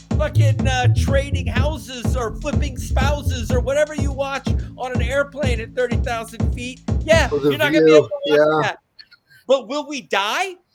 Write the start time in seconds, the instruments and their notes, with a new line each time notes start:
0.11 kick, closed hi-hat
0.24 closed hi-hat
0.35 analog synth bass A2
0.48 closed hi-hat
0.59 analog synth bass A2, kick, closed hi-hat
0.72 closed hi-hat
0.83 analog synth bass A2
0.96 analog synth bass E2, closed hi-hat
1.08 kick, closed hi-hat
1.32 analog synth bass F2
1.45 analog synth bass F1
1.56 analog synth bass F2, kick, closed hi-hat
1.93 closed hi-hat
2.05 kick, closed hi-hat
2.17 closed hi-hat
2.29 analog synth bass F1
2.42 closed hi-hat
2.53 analog synth bass F1, kick, closed hi-hat
2.66 closed hi-hat
2.77 analog synth bass F1
2.90 analog synth bass C2, closed hi-hat
3.01 kick, closed hi-hat
3.26 analog synth bass F2
3.38 analog synth bass F1
3.50 kick, closed hi-hat
3.87 closed hi-hat
3.98 kick, closed hi-hat
4.11 closed hi-hat
4.35 closed hi-hat
4.46 kick, closed hi-hat
4.59 closed hi-hat
4.83 closed hi-hat
4.95 kick, closed hi-hat
5.43 kick, closed hi-hat
5.56 closed hi-hat
5.80 closed hi-hat
5.91 kick, closed hi-hat
6.04 closed hi-hat
6.28 closed hi-hat
6.40 kick, closed hi-hat
6.53 closed hi-hat
6.77 closed hi-hat
6.88 kick, closed hi-hat
7.01 closed hi-hat
7.12 kick, crash